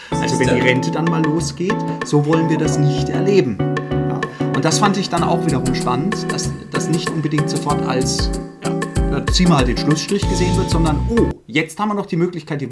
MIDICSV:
0, 0, Header, 1, 4, 480
1, 0, Start_track
1, 0, Tempo, 631579
1, 91, Time_signature, 4, 2, 24, 8
1, 8596, End_track
2, 0, Start_track
2, 0, Title_t, "Synth keys"
2, 0, Program_c, 0, 88
2, 89, Note_on_c, 0, 52, 93
2, 91, Note_on_c, 0, 59, 83
2, 92, Note_on_c, 0, 61, 85
2, 93, Note_on_c, 0, 69, 103
2, 430, Note_off_c, 0, 52, 0
2, 431, Note_off_c, 0, 59, 0
2, 432, Note_off_c, 0, 61, 0
2, 433, Note_off_c, 0, 69, 0
2, 461, Note_on_c, 0, 52, 75
2, 463, Note_on_c, 0, 59, 68
2, 464, Note_on_c, 0, 61, 66
2, 465, Note_on_c, 0, 69, 78
2, 784, Note_off_c, 0, 52, 0
2, 785, Note_off_c, 0, 59, 0
2, 786, Note_off_c, 0, 61, 0
2, 786, Note_off_c, 0, 69, 0
2, 810, Note_on_c, 0, 52, 73
2, 812, Note_on_c, 0, 59, 68
2, 812, Note_on_c, 0, 61, 66
2, 814, Note_on_c, 0, 69, 81
2, 1033, Note_off_c, 0, 52, 0
2, 1034, Note_off_c, 0, 59, 0
2, 1035, Note_off_c, 0, 61, 0
2, 1035, Note_off_c, 0, 69, 0
2, 1290, Note_on_c, 0, 52, 76
2, 1291, Note_on_c, 0, 59, 69
2, 1292, Note_on_c, 0, 61, 67
2, 1294, Note_on_c, 0, 69, 81
2, 1453, Note_off_c, 0, 52, 0
2, 1453, Note_off_c, 0, 59, 0
2, 1454, Note_off_c, 0, 61, 0
2, 1455, Note_off_c, 0, 69, 0
2, 1770, Note_on_c, 0, 52, 73
2, 1772, Note_on_c, 0, 59, 67
2, 1773, Note_on_c, 0, 61, 67
2, 1775, Note_on_c, 0, 69, 82
2, 1933, Note_off_c, 0, 52, 0
2, 1934, Note_off_c, 0, 59, 0
2, 1934, Note_off_c, 0, 61, 0
2, 1935, Note_off_c, 0, 69, 0
2, 2012, Note_on_c, 0, 50, 87
2, 2013, Note_on_c, 0, 59, 81
2, 2015, Note_on_c, 0, 61, 82
2, 2016, Note_on_c, 0, 66, 103
2, 2352, Note_off_c, 0, 50, 0
2, 2353, Note_off_c, 0, 59, 0
2, 2353, Note_off_c, 0, 61, 0
2, 2354, Note_off_c, 0, 66, 0
2, 2382, Note_on_c, 0, 50, 73
2, 2383, Note_on_c, 0, 59, 66
2, 2385, Note_on_c, 0, 61, 64
2, 2387, Note_on_c, 0, 66, 79
2, 2528, Note_off_c, 0, 50, 0
2, 2528, Note_off_c, 0, 59, 0
2, 2529, Note_off_c, 0, 61, 0
2, 2530, Note_off_c, 0, 66, 0
2, 2731, Note_on_c, 0, 50, 76
2, 2731, Note_on_c, 0, 59, 64
2, 2733, Note_on_c, 0, 61, 67
2, 2734, Note_on_c, 0, 66, 80
2, 2893, Note_off_c, 0, 50, 0
2, 2893, Note_off_c, 0, 59, 0
2, 2894, Note_off_c, 0, 61, 0
2, 2895, Note_off_c, 0, 66, 0
2, 2970, Note_on_c, 0, 50, 85
2, 2971, Note_on_c, 0, 59, 80
2, 2973, Note_on_c, 0, 61, 78
2, 2974, Note_on_c, 0, 66, 92
2, 3133, Note_off_c, 0, 50, 0
2, 3133, Note_off_c, 0, 59, 0
2, 3134, Note_off_c, 0, 61, 0
2, 3135, Note_off_c, 0, 66, 0
2, 3342, Note_on_c, 0, 50, 75
2, 3343, Note_on_c, 0, 59, 70
2, 3345, Note_on_c, 0, 61, 72
2, 3346, Note_on_c, 0, 66, 85
2, 3487, Note_off_c, 0, 50, 0
2, 3488, Note_off_c, 0, 59, 0
2, 3489, Note_off_c, 0, 61, 0
2, 3490, Note_off_c, 0, 66, 0
2, 3581, Note_on_c, 0, 50, 75
2, 3583, Note_on_c, 0, 59, 68
2, 3584, Note_on_c, 0, 61, 69
2, 3586, Note_on_c, 0, 66, 84
2, 3727, Note_off_c, 0, 50, 0
2, 3728, Note_off_c, 0, 59, 0
2, 3728, Note_off_c, 0, 61, 0
2, 3730, Note_off_c, 0, 66, 0
2, 3930, Note_on_c, 0, 52, 94
2, 3932, Note_on_c, 0, 55, 85
2, 3933, Note_on_c, 0, 59, 87
2, 3935, Note_on_c, 0, 66, 104
2, 4271, Note_off_c, 0, 52, 0
2, 4272, Note_off_c, 0, 55, 0
2, 4272, Note_off_c, 0, 59, 0
2, 4273, Note_off_c, 0, 66, 0
2, 4304, Note_on_c, 0, 52, 74
2, 4304, Note_on_c, 0, 55, 69
2, 4307, Note_on_c, 0, 59, 67
2, 4308, Note_on_c, 0, 66, 80
2, 4626, Note_off_c, 0, 52, 0
2, 4626, Note_off_c, 0, 55, 0
2, 4627, Note_off_c, 0, 59, 0
2, 4628, Note_off_c, 0, 66, 0
2, 4652, Note_on_c, 0, 52, 72
2, 4653, Note_on_c, 0, 55, 68
2, 4654, Note_on_c, 0, 59, 68
2, 4656, Note_on_c, 0, 66, 82
2, 4874, Note_off_c, 0, 52, 0
2, 4875, Note_off_c, 0, 55, 0
2, 4875, Note_off_c, 0, 59, 0
2, 4876, Note_off_c, 0, 66, 0
2, 5131, Note_on_c, 0, 52, 75
2, 5132, Note_on_c, 0, 55, 67
2, 5133, Note_on_c, 0, 59, 70
2, 5135, Note_on_c, 0, 66, 82
2, 5293, Note_off_c, 0, 52, 0
2, 5294, Note_off_c, 0, 55, 0
2, 5295, Note_off_c, 0, 59, 0
2, 5295, Note_off_c, 0, 66, 0
2, 5611, Note_on_c, 0, 52, 75
2, 5612, Note_on_c, 0, 55, 66
2, 5615, Note_on_c, 0, 61, 70
2, 5616, Note_on_c, 0, 67, 77
2, 5773, Note_off_c, 0, 52, 0
2, 5774, Note_off_c, 0, 55, 0
2, 5775, Note_off_c, 0, 61, 0
2, 5776, Note_off_c, 0, 67, 0
2, 5849, Note_on_c, 0, 52, 88
2, 5851, Note_on_c, 0, 55, 81
2, 5852, Note_on_c, 0, 61, 84
2, 5853, Note_on_c, 0, 67, 101
2, 6190, Note_off_c, 0, 52, 0
2, 6191, Note_off_c, 0, 55, 0
2, 6192, Note_off_c, 0, 61, 0
2, 6193, Note_off_c, 0, 67, 0
2, 6222, Note_on_c, 0, 52, 74
2, 6224, Note_on_c, 0, 55, 65
2, 6225, Note_on_c, 0, 61, 70
2, 6226, Note_on_c, 0, 67, 83
2, 6367, Note_off_c, 0, 52, 0
2, 6368, Note_off_c, 0, 55, 0
2, 6369, Note_off_c, 0, 61, 0
2, 6370, Note_off_c, 0, 67, 0
2, 6570, Note_on_c, 0, 52, 73
2, 6572, Note_on_c, 0, 55, 68
2, 6573, Note_on_c, 0, 61, 68
2, 6574, Note_on_c, 0, 67, 82
2, 6733, Note_off_c, 0, 52, 0
2, 6734, Note_off_c, 0, 55, 0
2, 6734, Note_off_c, 0, 61, 0
2, 6735, Note_off_c, 0, 67, 0
2, 6809, Note_on_c, 0, 52, 87
2, 6811, Note_on_c, 0, 55, 81
2, 6812, Note_on_c, 0, 61, 76
2, 6814, Note_on_c, 0, 67, 93
2, 6972, Note_off_c, 0, 52, 0
2, 6973, Note_off_c, 0, 55, 0
2, 6974, Note_off_c, 0, 61, 0
2, 6975, Note_off_c, 0, 67, 0
2, 7182, Note_on_c, 0, 52, 75
2, 7184, Note_on_c, 0, 55, 68
2, 7185, Note_on_c, 0, 61, 69
2, 7187, Note_on_c, 0, 67, 82
2, 7328, Note_off_c, 0, 52, 0
2, 7328, Note_off_c, 0, 55, 0
2, 7329, Note_off_c, 0, 61, 0
2, 7330, Note_off_c, 0, 67, 0
2, 7421, Note_on_c, 0, 52, 77
2, 7424, Note_on_c, 0, 55, 68
2, 7425, Note_on_c, 0, 61, 72
2, 7426, Note_on_c, 0, 67, 85
2, 7567, Note_off_c, 0, 52, 0
2, 7568, Note_off_c, 0, 55, 0
2, 7569, Note_off_c, 0, 61, 0
2, 7570, Note_off_c, 0, 67, 0
2, 7770, Note_on_c, 0, 52, 91
2, 7772, Note_on_c, 0, 59, 87
2, 7773, Note_on_c, 0, 61, 86
2, 7774, Note_on_c, 0, 69, 105
2, 8111, Note_off_c, 0, 52, 0
2, 8112, Note_off_c, 0, 59, 0
2, 8112, Note_off_c, 0, 61, 0
2, 8113, Note_off_c, 0, 69, 0
2, 8141, Note_on_c, 0, 52, 74
2, 8142, Note_on_c, 0, 59, 66
2, 8144, Note_on_c, 0, 61, 72
2, 8146, Note_on_c, 0, 69, 82
2, 8287, Note_off_c, 0, 52, 0
2, 8288, Note_off_c, 0, 59, 0
2, 8288, Note_off_c, 0, 61, 0
2, 8289, Note_off_c, 0, 69, 0
2, 8489, Note_on_c, 0, 52, 73
2, 8491, Note_on_c, 0, 59, 67
2, 8492, Note_on_c, 0, 61, 69
2, 8494, Note_on_c, 0, 69, 81
2, 8596, Note_off_c, 0, 52, 0
2, 8596, Note_off_c, 0, 59, 0
2, 8596, Note_off_c, 0, 61, 0
2, 8596, Note_off_c, 0, 69, 0
2, 8596, End_track
3, 0, Start_track
3, 0, Title_t, "Fingered electric bass"
3, 0, Program_c, 1, 33
3, 7771, Note_on_c, 1, 33, 101
3, 8051, Note_off_c, 1, 33, 0
3, 8145, Note_on_c, 1, 35, 89
3, 8406, Note_off_c, 1, 35, 0
3, 8489, Note_on_c, 1, 37, 98
3, 8596, Note_off_c, 1, 37, 0
3, 8596, End_track
4, 0, Start_track
4, 0, Title_t, "Drums"
4, 92, Note_on_c, 9, 64, 71
4, 168, Note_off_c, 9, 64, 0
4, 340, Note_on_c, 9, 64, 76
4, 416, Note_off_c, 9, 64, 0
4, 471, Note_on_c, 9, 61, 81
4, 547, Note_off_c, 9, 61, 0
4, 576, Note_on_c, 9, 60, 68
4, 652, Note_off_c, 9, 60, 0
4, 811, Note_on_c, 9, 37, 95
4, 887, Note_off_c, 9, 37, 0
4, 943, Note_on_c, 9, 37, 86
4, 1019, Note_off_c, 9, 37, 0
4, 1057, Note_on_c, 9, 64, 76
4, 1133, Note_off_c, 9, 64, 0
4, 1290, Note_on_c, 9, 37, 94
4, 1305, Note_on_c, 9, 60, 46
4, 1366, Note_off_c, 9, 37, 0
4, 1381, Note_off_c, 9, 60, 0
4, 1429, Note_on_c, 9, 61, 69
4, 1505, Note_off_c, 9, 61, 0
4, 1531, Note_on_c, 9, 37, 88
4, 1534, Note_on_c, 9, 60, 78
4, 1534, Note_on_c, 9, 61, 81
4, 1607, Note_off_c, 9, 37, 0
4, 1610, Note_off_c, 9, 60, 0
4, 1610, Note_off_c, 9, 61, 0
4, 1770, Note_on_c, 9, 37, 88
4, 1846, Note_off_c, 9, 37, 0
4, 1908, Note_on_c, 9, 60, 52
4, 1984, Note_off_c, 9, 60, 0
4, 2013, Note_on_c, 9, 64, 74
4, 2089, Note_off_c, 9, 64, 0
4, 2261, Note_on_c, 9, 64, 77
4, 2337, Note_off_c, 9, 64, 0
4, 2391, Note_on_c, 9, 61, 80
4, 2467, Note_off_c, 9, 61, 0
4, 2496, Note_on_c, 9, 60, 67
4, 2572, Note_off_c, 9, 60, 0
4, 2863, Note_on_c, 9, 37, 91
4, 2939, Note_off_c, 9, 37, 0
4, 2976, Note_on_c, 9, 64, 73
4, 3052, Note_off_c, 9, 64, 0
4, 3212, Note_on_c, 9, 37, 93
4, 3226, Note_on_c, 9, 60, 45
4, 3288, Note_off_c, 9, 37, 0
4, 3302, Note_off_c, 9, 60, 0
4, 3351, Note_on_c, 9, 61, 69
4, 3427, Note_off_c, 9, 61, 0
4, 3453, Note_on_c, 9, 37, 87
4, 3455, Note_on_c, 9, 60, 83
4, 3455, Note_on_c, 9, 61, 80
4, 3529, Note_off_c, 9, 37, 0
4, 3531, Note_off_c, 9, 60, 0
4, 3531, Note_off_c, 9, 61, 0
4, 3691, Note_on_c, 9, 37, 87
4, 3767, Note_off_c, 9, 37, 0
4, 3830, Note_on_c, 9, 60, 54
4, 3906, Note_off_c, 9, 60, 0
4, 3932, Note_on_c, 9, 82, 68
4, 3936, Note_on_c, 9, 64, 74
4, 4008, Note_off_c, 9, 82, 0
4, 4012, Note_off_c, 9, 64, 0
4, 4172, Note_on_c, 9, 82, 58
4, 4183, Note_on_c, 9, 64, 76
4, 4248, Note_off_c, 9, 82, 0
4, 4259, Note_off_c, 9, 64, 0
4, 4301, Note_on_c, 9, 82, 74
4, 4314, Note_on_c, 9, 61, 83
4, 4377, Note_off_c, 9, 82, 0
4, 4390, Note_off_c, 9, 61, 0
4, 4414, Note_on_c, 9, 82, 70
4, 4419, Note_on_c, 9, 60, 71
4, 4490, Note_off_c, 9, 82, 0
4, 4495, Note_off_c, 9, 60, 0
4, 4653, Note_on_c, 9, 37, 100
4, 4654, Note_on_c, 9, 82, 51
4, 4729, Note_off_c, 9, 37, 0
4, 4730, Note_off_c, 9, 82, 0
4, 4785, Note_on_c, 9, 37, 86
4, 4785, Note_on_c, 9, 82, 66
4, 4861, Note_off_c, 9, 37, 0
4, 4861, Note_off_c, 9, 82, 0
4, 4887, Note_on_c, 9, 82, 71
4, 4898, Note_on_c, 9, 64, 77
4, 4963, Note_off_c, 9, 82, 0
4, 4974, Note_off_c, 9, 64, 0
4, 5129, Note_on_c, 9, 82, 52
4, 5130, Note_on_c, 9, 37, 97
4, 5147, Note_on_c, 9, 60, 46
4, 5205, Note_off_c, 9, 82, 0
4, 5206, Note_off_c, 9, 37, 0
4, 5223, Note_off_c, 9, 60, 0
4, 5270, Note_on_c, 9, 82, 70
4, 5272, Note_on_c, 9, 61, 74
4, 5346, Note_off_c, 9, 82, 0
4, 5348, Note_off_c, 9, 61, 0
4, 5368, Note_on_c, 9, 82, 72
4, 5372, Note_on_c, 9, 37, 90
4, 5376, Note_on_c, 9, 60, 77
4, 5376, Note_on_c, 9, 61, 83
4, 5444, Note_off_c, 9, 82, 0
4, 5448, Note_off_c, 9, 37, 0
4, 5452, Note_off_c, 9, 60, 0
4, 5452, Note_off_c, 9, 61, 0
4, 5610, Note_on_c, 9, 82, 43
4, 5611, Note_on_c, 9, 37, 88
4, 5686, Note_off_c, 9, 82, 0
4, 5687, Note_off_c, 9, 37, 0
4, 5745, Note_on_c, 9, 82, 80
4, 5751, Note_on_c, 9, 60, 53
4, 5821, Note_off_c, 9, 82, 0
4, 5827, Note_off_c, 9, 60, 0
4, 5851, Note_on_c, 9, 82, 71
4, 5854, Note_on_c, 9, 64, 74
4, 5927, Note_off_c, 9, 82, 0
4, 5930, Note_off_c, 9, 64, 0
4, 6090, Note_on_c, 9, 82, 55
4, 6100, Note_on_c, 9, 64, 77
4, 6166, Note_off_c, 9, 82, 0
4, 6176, Note_off_c, 9, 64, 0
4, 6220, Note_on_c, 9, 82, 74
4, 6224, Note_on_c, 9, 37, 88
4, 6225, Note_on_c, 9, 36, 96
4, 6231, Note_on_c, 9, 61, 85
4, 6296, Note_off_c, 9, 82, 0
4, 6300, Note_off_c, 9, 37, 0
4, 6301, Note_off_c, 9, 36, 0
4, 6307, Note_off_c, 9, 61, 0
4, 6334, Note_on_c, 9, 82, 67
4, 6336, Note_on_c, 9, 60, 73
4, 6410, Note_off_c, 9, 82, 0
4, 6412, Note_off_c, 9, 60, 0
4, 6574, Note_on_c, 9, 82, 49
4, 6650, Note_off_c, 9, 82, 0
4, 6704, Note_on_c, 9, 37, 93
4, 6704, Note_on_c, 9, 82, 72
4, 6780, Note_off_c, 9, 37, 0
4, 6780, Note_off_c, 9, 82, 0
4, 6807, Note_on_c, 9, 82, 70
4, 6813, Note_on_c, 9, 36, 87
4, 6817, Note_on_c, 9, 64, 74
4, 6883, Note_off_c, 9, 82, 0
4, 6889, Note_off_c, 9, 36, 0
4, 6893, Note_off_c, 9, 64, 0
4, 7049, Note_on_c, 9, 82, 51
4, 7051, Note_on_c, 9, 37, 93
4, 7052, Note_on_c, 9, 36, 86
4, 7067, Note_on_c, 9, 60, 47
4, 7125, Note_off_c, 9, 82, 0
4, 7127, Note_off_c, 9, 37, 0
4, 7128, Note_off_c, 9, 36, 0
4, 7143, Note_off_c, 9, 60, 0
4, 7189, Note_on_c, 9, 61, 71
4, 7191, Note_on_c, 9, 82, 65
4, 7265, Note_off_c, 9, 61, 0
4, 7267, Note_off_c, 9, 82, 0
4, 7287, Note_on_c, 9, 82, 74
4, 7291, Note_on_c, 9, 37, 86
4, 7292, Note_on_c, 9, 36, 85
4, 7294, Note_on_c, 9, 60, 84
4, 7294, Note_on_c, 9, 61, 79
4, 7363, Note_off_c, 9, 82, 0
4, 7367, Note_off_c, 9, 37, 0
4, 7368, Note_off_c, 9, 36, 0
4, 7370, Note_off_c, 9, 60, 0
4, 7370, Note_off_c, 9, 61, 0
4, 7530, Note_on_c, 9, 82, 48
4, 7531, Note_on_c, 9, 37, 93
4, 7606, Note_off_c, 9, 82, 0
4, 7607, Note_off_c, 9, 37, 0
4, 7665, Note_on_c, 9, 82, 80
4, 7669, Note_on_c, 9, 60, 51
4, 7741, Note_off_c, 9, 82, 0
4, 7745, Note_off_c, 9, 60, 0
4, 7769, Note_on_c, 9, 82, 71
4, 7771, Note_on_c, 9, 36, 115
4, 7771, Note_on_c, 9, 49, 91
4, 7773, Note_on_c, 9, 64, 72
4, 7845, Note_off_c, 9, 82, 0
4, 7847, Note_off_c, 9, 36, 0
4, 7847, Note_off_c, 9, 49, 0
4, 7849, Note_off_c, 9, 64, 0
4, 8010, Note_on_c, 9, 82, 59
4, 8020, Note_on_c, 9, 64, 77
4, 8086, Note_off_c, 9, 82, 0
4, 8096, Note_off_c, 9, 64, 0
4, 8139, Note_on_c, 9, 82, 79
4, 8145, Note_on_c, 9, 36, 94
4, 8150, Note_on_c, 9, 61, 86
4, 8215, Note_off_c, 9, 82, 0
4, 8221, Note_off_c, 9, 36, 0
4, 8226, Note_off_c, 9, 61, 0
4, 8254, Note_on_c, 9, 82, 72
4, 8256, Note_on_c, 9, 60, 71
4, 8330, Note_off_c, 9, 82, 0
4, 8332, Note_off_c, 9, 60, 0
4, 8491, Note_on_c, 9, 37, 102
4, 8493, Note_on_c, 9, 82, 50
4, 8499, Note_on_c, 9, 61, 60
4, 8567, Note_off_c, 9, 37, 0
4, 8569, Note_off_c, 9, 82, 0
4, 8575, Note_off_c, 9, 61, 0
4, 8596, End_track
0, 0, End_of_file